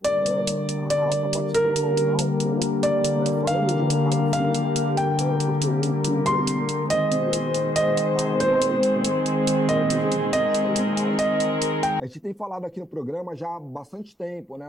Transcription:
<<
  \new Staff \with { instrumentName = "Grand piano" } { \time 4/4 \key g \phrygian \tempo 4 = 140 d''2 d''4. bes'8~ | bes'4 r4. d''4. | f''2 f''4. g''8~ | g''4 r4. c'''4. |
ees''2 ees''4. c''8~ | c''4 r4. ees''4. | ees''2 ees''4. g''8 | }
  \new Staff \with { instrumentName = "String section" } { \time 4/4 \key g \phrygian << { bes'1~ | bes'1~ | bes'1~ | bes'1 |
c''1~ | c''1 | bes'1 | } \\ { <d g bes g'>1~ | <d g bes g'>1~ | <d g bes g'>1~ | <d g bes g'>1 |
<ees aes c' aes'>1~ | <ees aes c' aes'>1~ | <ees aes c' aes'>1 | } >> }
  \new DrumStaff \with { instrumentName = "Drums" } \drummode { \time 4/4 hh8 hh8 hh8 hh8 hh8 hh8 hh8 hh8 | hh8 hh8 hh8 hh8 hh8 hh8 hh8 hh8 | hh8 hh8 hh8 hh8 hh8 hh8 hh8 hh8 | hh8 hh8 hh8 hh8 hh8 hh8 hh8 hh8 |
hh8 hh8 hh8 hh8 hh8 hh8 hh8 hh8 | hh8 hh8 hh8 hh8 hh8 hh8 hh8 hh8 | hh8 hh8 hh8 hh8 hh8 hh8 hh8 hh8 | }
>>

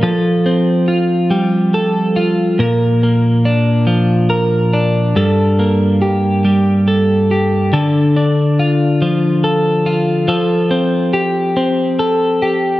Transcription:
\new Staff \with { instrumentName = "Clean electric guitar" } { \time 6/8 \key f \major \tempo 4. = 47 <f a'>8 c'8 f'8 g8 a'8 f'8 | <bes, bes'>8 bes8 d'8 f8 bes'8 d'8 | <g, a'>8 bes8 g'8 g8 a'8 g'8 | <d a'>8 d'8 f'8 f8 a'8 f'8 |
<f a'>8 c'8 g'8 c'8 a'8 g'8 | }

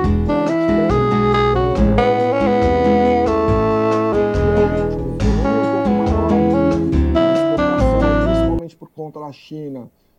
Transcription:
<<
  \new Staff \with { instrumentName = "Tenor saxophone" } { \time 4/4 \key a \major \tempo 4 = 139 r8 d'8 e'4 gis'4 gis'8 fis'8 | r8 b8~ \tuplet 3/2 { b8 cis'8 b8~ } b4. a8~ | a4. gis2 r8 | r8 cis'4 b8 a8 b8 cis'8 r8 |
r8 e'4 d'8 c'8 d'8 e'8 r8 | }
  \new Staff \with { instrumentName = "Nylon-string guitar" } { \time 4/4 \key a \major << { <gis d' fis'>4 r8 <gis d' fis'>4 <gis d' fis'>4. | <gis cis' e'>4 r8 <gis cis' e'>4 <gis cis' e'>4. | <cis' e'>4. <b d' gis'>4 <b d' gis'>4. | <gis cis' e'>4 r8 <gis cis' e'>4 <gis cis' e'>4. |
<fis c' e'>4 r8 <fis c' e'>4 <fis c' e'>4. | } \\ { e2 b,2 | a,2 e2 | a,2 e2 | a,2 e2 |
d2 a,2 | } >> }
  \new Staff \with { instrumentName = "Upright bass" } { \clef bass \time 4/4 \key a \major e,,8 r4. b,,2 | a,,8 r4. e,2 | a,,8 r4. e,,2 | a,,8 r4. e,2 |
d,8 r4. a,,2 | }
  \new DrumStaff \with { instrumentName = "Drums" } \drummode { \time 4/4 <hh bd>8 hh8 <hh ss>8 <hh bd>8 <hh bd ss>8 hh8 hh8 <hh bd>8 | <hh bd ss>8 hh8 hh8 <hh bd>8 <hh bd ss>8 hh8 hh8 <hh bd ss>8 | <hh bd>8 hh8 <hh ss>8 <hh bd>8 <hh bd ss>8 hh8 hh8 <hh bd>8 | <cymc bd ss>8 hh8 hh8 <hh bd>8 <hh bd ss>8 hh8 hh8 <hh bd ss>8 |
<hh bd>8 hh8 <hh ss>8 <hh bd>8 <hh bd ss>8 hh8 hh8 <hh bd>8 | }
>>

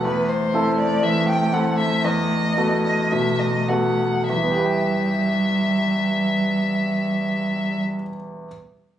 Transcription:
<<
  \new Staff \with { instrumentName = "Violin" } { \time 4/4 \key e \minor \tempo 4 = 102 b'8 c''4 d''8 e''8 g''8 fis''8 e''8 | dis''4. dis''8 e''8 dis''8 fis''4 | e''1~ | e''1 | }
  \new Staff \with { instrumentName = "Grand piano" } { \time 4/4 \key e \minor e,4 <c' e' a'>4 e4 <c' e' a'>4 | e,4 <b fis' a'>4 b,4 <b fis' a'>4 | <e, e b g' b' g''>1~ | <e, e b g' b' g''>1 | }
  \new Staff \with { instrumentName = "Cello" } { \clef bass \time 4/4 \key e \minor a1~ | a2.~ a8 r8 | g1~ | g1 | }
>>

